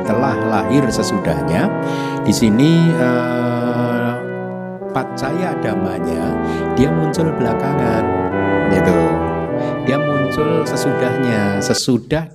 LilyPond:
<<
  \new Staff \with { instrumentName = "Trumpet" } { \time 4/4 \key e \minor \tempo 4 = 102 c''4 c''4 ais'2 | b'2 b'4. r8 | g'2 g'2 | a'2 b'4 a'8 g'8 |
\key g \major d''2 b'2 | }
  \new Staff \with { instrumentName = "Flugelhorn" } { \time 4/4 \key e \minor c'2 cis'2 | e'2 b4. r8 | e'2 b4 b4 | a4 cis'4 d'4 e'4 |
\key g \major d'8 d''4 a'8 g'4. g'8 | }
  \new Staff \with { instrumentName = "Trombone" } { \clef bass \time 4/4 \key e \minor a8 a4 fis8 e4. e8 | g8 e4 r8 dis8 fis8 fis4 | g8 g8 e8 fis8 g8 a8 g8 g8 | fis2 e2 |
\key g \major d4 b,4 e4 d4 | }
  \new Staff \with { instrumentName = "Bass trombone" } { \clef bass \time 4/4 \key e \minor a,4 fis,8 a,8 cis8 b,8 cis8 cis8 | b,2 b,4. r8 | r8 b,4 fis,8 e,4. e,8 | fis,8 dis,8 e,8 fis,8 g,8 d,8 e,4 |
\key g \major b,8 b,8 g,8 a,8 b,8 c8 b,8 b,8 | }
>>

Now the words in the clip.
telah lahir sesudahnya. Di sini eh, pacaya damanya dia muncul belakangan gitu. Dia muncul sesudahnya, sesudah